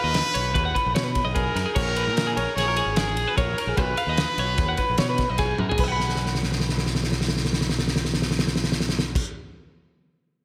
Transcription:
0.00 0.20 D#2 medium
0.00 1.11 B4 loud
0.00 0.24 D#5 medium
0.14 snare loud
0.14 ride medium
0.24 0.34 B4 medium
0.34 0.55 B1 medium
0.34 0.54 C#5 medium
0.34 ride medium
0.54 0.71 D#2 loud
0.54 0.65 B4 medium
0.54 kick loud
0.54 ride loud
0.65 0.75 F#5 medium
0.75 0.95 B4 medium
0.75 kick medium
0.75 ride medium
0.86 0.94 A#1 medium
0.95 1.19 B2 medium
0.95 1.04 C#5 medium
0.95 snare loud
0.95 ride loud
1.04 1.25 B4 medium
1.15 kick medium
1.15 ride medium
1.25 1.49 B1 medium
1.25 1.35 D#5 medium
1.34 1.55 G#4 medium
1.34 1.72 A#4 medium
1.34 kick loud
1.34 ride loud
1.55 1.64 F#2 loud
1.55 1.65 A#4 medium
1.55 snare soft
1.55 ride medium
1.66 1.76 G#4 medium
1.74 2.08 A#1 loud
1.74 2.52 A#4 loud
1.74 1.96 C#5 loud
1.74 kick loud
1.74 crash loud
1.96 2.05 B4 medium
1.96 ride medium
2.05 2.38 A#2 medium
2.05 2.26 A#4 medium
2.17 snare loud
2.17 ride loud
2.27 2.37 G#4 medium
2.37 2.45 A#1 loud
2.37 2.57 C#5 medium
2.37 ride medium
2.55 2.80 A#1 loud
2.55 2.67 G#4 medium
2.55 2.98 C#5 loud
2.55 snare soft
2.55 ride loud
2.68 2.77 A#4 medium
2.76 2.98 G#4 medium
2.76 ride medium
2.86 3.16 G#1 medium
2.96 3.37 G#4 medium
2.96 3.08 A#4 medium
2.96 snare loud
2.96 ride loud
3.08 3.28 G#4 medium
3.16 3.24 A#1 medium
3.16 ride medium
3.28 3.37 B4 medium
3.36 3.53 A#1 medium
3.36 3.78 A#4 medium
3.36 3.58 C#5 medium
3.36 kick loud
3.36 ride loud
3.58 3.69 A#4 medium
3.58 ride medium
3.67 3.75 A#1 loud
3.67 3.78 G#4 medium
3.76 3.93 B1 loud
3.76 5.39 B4 loud
3.76 3.99 B4 medium
3.76 kick loud
3.76 ride loud
3.97 4.09 F5 medium
3.97 ride medium
4.07 4.23 D#2 medium
4.07 4.29 D#5 medium
4.17 snare loud
4.17 ride loud
4.29 4.39 B4 medium
4.38 4.58 B1 medium
4.38 4.60 C#5 medium
4.38 ride medium
4.58 4.74 D#2 medium
4.58 4.68 B4 medium
4.58 kick loud
4.58 snare soft
4.58 ride loud
4.69 4.79 F#5 medium
4.77 4.98 B4 medium
4.77 kick medium
4.77 ride medium
4.89 4.97 A#1 medium
4.98 5.23 B2 loud
4.98 5.09 C#5 medium
4.98 snare loud
4.98 ride loud
5.09 5.29 B4 medium
5.18 kick medium
5.18 snare soft
5.18 ride medium
5.29 5.53 B1 medium
5.29 5.40 D#5 medium
5.38 5.59 G#4 medium
5.38 kick loud
5.38 snare soft
5.38 ride loud
5.58 5.68 F#2 loud
5.58 5.69 A#4 medium
5.58 high tom medium
5.69 5.80 G#4 medium
5.69 floor tom loud
5.78 9.19 B1 loud
5.78 5.84 B4 medium
5.78 kick loud
5.78 crash medium
5.84 5.88 D#5 medium
5.88 9.27 F#5 medium
5.92 9.25 B5 medium
6.00 snare soft
6.09 snare soft
6.15 snare soft
6.26 snare soft
6.35 snare medium
6.43 snare medium
6.52 snare medium
6.60 snare medium
6.69 snare medium
6.78 snare medium
6.86 snare medium
6.95 snare medium
7.03 snare medium
7.12 snare medium
7.21 snare medium
7.28 snare medium
7.36 snare medium
7.45 snare medium
7.53 snare medium
7.61 snare medium
7.69 snare medium
7.79 snare medium
7.88 snare medium
7.96 snare medium
8.05 snare medium
8.13 snare medium
8.22 snare medium
8.31 snare medium
8.39 snare loud
8.47 snare medium
8.56 snare medium
8.64 snare medium
8.72 snare loud
8.80 snare medium
8.89 snare medium
8.99 snare loud
9.15 kick loud
9.15 crash loud

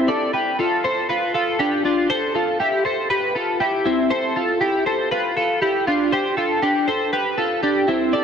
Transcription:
0.08 0.34 A4 medium
0.08 0.33 D5 medium
0.33 0.59 G4 soft
0.33 0.58 B4 medium
0.59 0.84 F4 soft
0.59 0.84 A4 medium
0.84 1.10 A4 medium
0.84 1.09 C5 medium
1.09 1.34 F4 medium
1.09 1.34 B4 medium
1.34 1.59 F4 medium
1.34 1.59 A4 medium
1.59 1.84 D4 medium
1.59 1.84 G4 medium
1.85 2.10 D4 soft
1.85 2.10 F4 medium
2.10 2.34 A4 medium
2.10 2.35 C5 medium
2.35 2.60 F4 medium
2.35 2.60 A4 medium
2.60 2.85 E4 medium
2.60 2.85 G4 medium
2.85 3.11 A4 medium
2.85 3.10 C5 medium
3.10 3.35 G4 medium
3.10 3.35 B4 medium
3.35 3.61 F4 soft
3.35 3.60 A4 medium
3.60 3.84 E4 soft
3.60 3.86 G4 medium
3.85 4.11 C4 medium
3.85 4.11 E4 medium
4.10 4.35 A4 medium
4.10 4.36 C5 medium
4.36 4.62 F4 medium
4.36 4.60 A4 medium
4.61 4.86 E4 medium
4.61 4.86 G4 medium
4.86 5.12 A4 medium
4.86 5.11 C5 medium
5.11 5.36 F4 medium
5.11 5.36 B4 medium
5.37 5.61 F4 medium
5.37 5.62 A4 medium
5.62 5.87 E4 medium
5.62 5.87 G4 medium
5.87 6.13 D4 medium
5.87 6.12 F4 medium
6.12 6.37 G4 medium
6.12 6.37 C5 medium
6.37 6.62 F4 medium
6.37 6.62 A4 medium
6.62 6.88 D4 medium
6.62 6.88 G4 medium
6.88 7.13 A4 medium
6.88 7.12 C5 medium
7.13 7.37 G4 medium
7.13 7.38 B4 medium
7.38 7.63 F4 medium
7.38 7.62 A4 medium
7.63 7.88 D4 medium
7.63 7.88 G4 medium
7.88 8.14 C4 medium
7.88 8.13 E4 medium
8.13 8.24 A4 medium
8.13 8.24 D5 medium

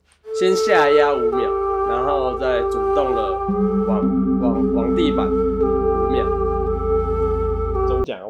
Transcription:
0.24 8.04 A1 medium
0.24 8.04 E2 medium
0.24 1.34 A4 loud
1.32 2.40 G4 medium
2.41 3.53 G4 medium
3.48 8.04 G3 medium
3.48 3.65 G#4 medium
3.65 4.30 A4 medium
4.02 8.04 C4 medium
4.55 4.72 G#4 medium
4.72 5.64 A4 medium
5.61 6.68 G4 medium
5.61 8.04 A4 medium
6.67 7.76 A4 medium
7.75 8.04 G4 medium

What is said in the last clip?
先下压五秒，然后再主动的往往往地板五秒，怎么讲？